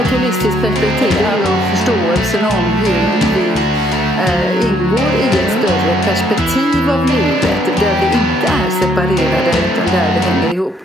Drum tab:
HH |xxxxxx|xxxxxx|xxxxxx|xxxxxx|
SD |---o--|---o--|---o--|---o--|
BD |o--o--|o--o--|o--o--|o--o--|

HH |xxxxxx|
SD |---o--|
BD |o--o--|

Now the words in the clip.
ett holistiskt perspektiv det är ju förståelsen om hur mm. vi eh, ingår i ett mm. större perspektiv av livet där vi inte är separerade utan där vi hänger ihop.